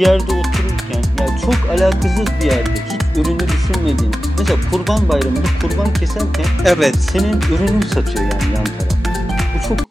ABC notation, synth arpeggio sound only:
X:1
M:4/4
L:1/16
Q:"Swing 16ths" 1/4=122
K:Cmix
V:1 name="Synth arpeggio sound"
C B, C C z4 z B, C c B, z G G, | z B, C c z E z G, z2 C G E z B, z | D C D D z4 z C D d C z A A, | z C D d z F z A, z2 F F D F A z |
G F G G z4 z F G g F z d D |]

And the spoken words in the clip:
yerde otururken ya çok alakasız bir yerde hiç ürünü düşünmediğini. Mesela kurban bayramında kurban keserken Evet. senin ürünün satıyor yani yan tarafta. Bu çok